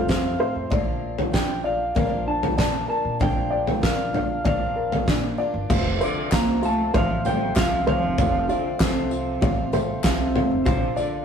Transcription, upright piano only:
0.00 0.71 A4 medium
0.00 0.38 C5 medium
0.09 0.71 C4 medium
0.40 0.71 C5 medium
0.71 1.63 D5 medium
1.33 2.25 D4 medium
1.64 2.56 D5 medium
1.95 2.87 A#4 medium
2.26 3.19 D4 medium
2.58 3.49 D5 medium
2.88 3.80 A#4 medium
3.20 4.12 D4 medium
3.50 4.43 D5 medium
3.82 4.74 A#4 medium
4.13 5.06 D4 medium
4.45 5.37 D5 medium
4.76 5.69 A#4 medium
5.07 5.69 D4 medium
5.38 5.69 D5 medium
5.70 6.61 F4 medium
6.01 6.92 C5 medium
6.32 7.23 F5 medium
6.62 7.54 F4 medium
6.94 7.85 C5 medium
7.25 8.17 F5 medium
7.56 8.47 F4 medium
7.87 9.11 C5 medium
8.18 9.42 F5 medium
8.49 9.40 F4 medium
9.42 10.34 F4 medium
9.73 10.66 C5 medium
10.04 10.66 F5 medium
10.36 10.64 F4 medium
10.66 11.24 F4 medium
10.96 11.24 D5 medium

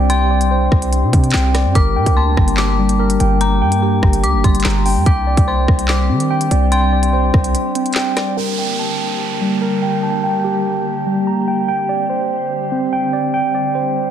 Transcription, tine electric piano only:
0.00 0.72 C4 medium
0.00 0.29 D5 medium
0.10 1.33 G5 loud
0.31 1.53 D5 medium
0.51 1.75 C5 medium
1.13 1.75 C4 medium
1.34 1.75 G5 medium
1.55 1.75 D5 medium
1.75 2.98 A#4 loud
1.96 3.19 G5 medium
2.17 3.41 A5 medium
2.79 4.03 G3 medium
3.00 4.24 A#4 loud
3.20 3.60 G5 medium
3.41 4.65 D6 loud
3.62 4.84 G5 medium
3.82 5.06 G4 medium
4.44 5.06 G3 medium
4.65 5.06 A#5 loud
4.86 5.05 G5 medium
5.06 6.29 G5 loud
5.27 6.50 D5 medium
5.47 6.72 C5 medium
6.10 7.34 C4 medium
6.31 6.71 G5 loud
6.51 6.91 D5 medium
6.72 7.95 G5 loud
6.93 8.16 D5 medium
7.13 8.37 C5 medium
7.75 8.37 C4 medium
7.96 8.37 G5 loud
8.17 8.37 D5 medium
8.37 9.60 A#4 medium
8.58 9.81 G5 medium
8.79 10.02 A5 medium
9.41 10.65 G3 medium
9.62 10.86 A#4 medium
9.82 10.22 G5 medium
10.03 11.27 A5 loud
10.24 11.47 G5 medium
10.44 11.68 G4 medium
11.06 11.68 G3 medium
11.27 11.68 A#5 medium
11.48 11.67 G5 medium
11.68 12.91 G5 loud
11.89 13.12 D5 medium
12.10 13.34 C5 medium
12.72 13.96 C4 medium
12.93 13.33 G5 loud
13.13 13.53 D5 medium
13.34 14.11 G5 loud
13.55 14.11 D5 medium
13.75 14.11 C5 medium

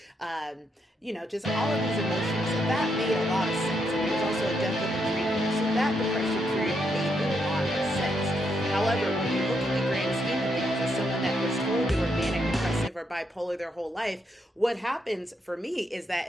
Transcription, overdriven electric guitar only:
1.45 2.75 A2 loud
1.45 2.75 E3 loud
1.45 2.10 A3 medium
1.45 2.10 C4 loud
1.45 2.11 E4 loud
1.45 2.11 A4 loud
2.10 2.46 A3 medium
2.10 2.44 C4 medium
2.10 2.44 E4 medium
2.10 2.43 A4 medium
2.43 2.75 A3 soft
2.43 2.75 C4 medium
2.43 2.75 E4 medium
2.43 2.76 A4 medium
2.75 3.74 A2 medium
2.75 3.74 E3 medium
2.75 3.40 A3 medium
2.75 3.41 C4 loud
2.75 3.42 E4 medium
2.75 3.42 A4 loud
3.41 4.06 A3 medium
3.41 4.06 C4 medium
3.41 4.06 E4 medium
3.41 4.07 A4 medium
4.06 5.05 A2 medium
4.06 5.05 E3 medium
4.06 4.71 A3 loud
4.06 4.72 C4 loud
4.06 4.73 E4 loud
4.06 4.73 A4 loud
4.72 5.06 A3 medium
4.72 5.04 C4 medium
4.72 5.04 E4 medium
4.72 5.03 A4 medium
5.05 5.37 A3 soft
5.05 5.37 C4 soft
5.05 5.37 E4 medium
5.05 5.38 A4 medium
5.36 6.35 A2 medium
5.36 6.35 E3 medium
5.36 6.01 A3 medium
5.36 6.02 C4 medium
5.36 6.02 E4 medium
5.36 6.03 A4 loud
6.02 6.66 A3 medium
6.02 6.66 C4 medium
6.02 6.66 E4 medium
6.02 6.67 A4 medium
6.67 7.65 G2 loud
6.67 7.66 D3 medium
6.67 7.30 G3 loud
6.67 7.31 B3 loud
6.67 7.31 D4 loud
6.67 7.33 G4 loud
7.30 7.65 G3 medium
7.30 7.64 B3 medium
7.30 7.64 D4 medium
7.30 7.64 G4 medium
7.64 7.94 G3 medium
7.64 7.95 B3 medium
7.64 7.95 D4 medium
7.64 7.95 G4 medium
7.95 8.94 G2 loud
7.95 8.94 D3 medium
7.95 8.60 G3 loud
7.95 8.61 B3 medium
7.95 8.62 D4 medium
7.95 8.63 G4 loud
8.61 9.25 G3 medium
8.61 9.26 B3 medium
8.61 9.26 D4 medium
8.61 9.27 G4 medium
9.25 9.91 C3 medium
9.25 9.92 G3 medium
9.25 9.93 C4 loud
9.25 9.95 E4 medium
9.92 10.57 C3 medium
9.92 10.26 G3 medium
9.92 10.26 C4 medium
9.92 10.25 E4 medium
10.25 10.57 G3 medium
10.25 10.59 C4 medium
10.25 10.60 E4 medium
10.58 11.22 C3 medium
10.58 11.24 G3 medium
10.58 11.25 C4 medium
10.58 11.25 E4 medium
11.23 11.87 C3 medium
11.23 11.88 G3 medium
11.23 11.91 C4 medium
11.23 11.92 E4 medium
11.90 12.88 A2 loud
11.90 12.53 E3 medium
11.90 12.53 A3 loud
11.90 12.54 C4 loud
11.90 12.56 E4 loud
12.53 12.88 E3 medium
12.53 12.88 A3 medium
12.53 12.87 C4 medium
12.53 12.86 E4 medium

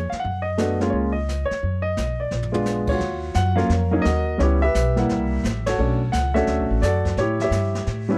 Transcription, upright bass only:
0.13 muted upright bass stroke soft
0.25 0.90 F#2 medium
0.93 1.46 C#2 medium
1.51 muted upright bass stroke soft
1.63 1.95 F#2 medium
1.98 2.29 B1 medium
2.32 2.97 A#1 medium
3.00 3.34 D#2 medium
3.35 3.69 F#2 medium
3.69 4.03 F2 medium
4.05 4.39 D#2 medium
4.39 4.73 C#2 medium
4.75 5.08 B1 medium
5.10 5.43 C2 medium
5.44 5.77 A1 medium
5.79 6.12 B1 medium
6.13 6.47 C#2 medium
6.47 6.59 D2 medium
6.59 6.70 B1 medium
6.70 6.81 A1 medium
6.82 7.16 F#2 medium
7.17 7.50 A2 medium
7.51 7.85 G2 medium
7.87 8.18 A2 medium

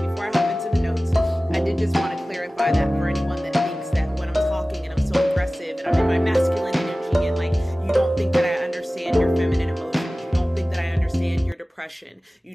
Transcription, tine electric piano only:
0.00 0.10 F2 medium
0.73 1.72 E2 loud
1.78 1.92 F2 medium
2.74 3.30 C#2 loud
3.93 4.92 C2 medium
4.98 5.12 C#2 medium
5.93 6.50 F2 medium
7.13 8.12 E2 medium
8.17 8.32 F2 medium
9.14 9.70 F2 loud
10.33 11.05 E2 medium
11.14 11.49 F2 medium

